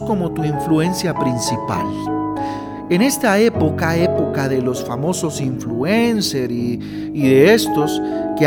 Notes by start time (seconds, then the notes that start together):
Already playing: C#2 G#4 E5
0.22 G#2
0.38 A4 F#5
0.53 C#3 C#5 G#5
0.84 C#5 A5
1.15 E3 E5 B5
1.46 C#5 A5
1.76 G#1 G#2 D#5 B5
2.06 D#3 A4 F#5
2.36 C#4 C#5 G#5
2.97 D#4
3.54 F#1 F#2 F#4 D#5
3.85 C#3
4.01 G#4 E5
4.14 A3 F#4 D#5
4.74 C#4 F#4 C#5
5.35 G#1 G#2
5.66 E3
5.97 G#3
6.59 G#1 G#2
6.92 D#3
7.20 G#2 D#4 G#4 C5 D#5
7.24 G#1
7.55 G#2
7.66 G#4 G#5
7.81 F#4 F#5
7.87 D#3
8.11 E4 E5
8.18 G#2
8.37 E5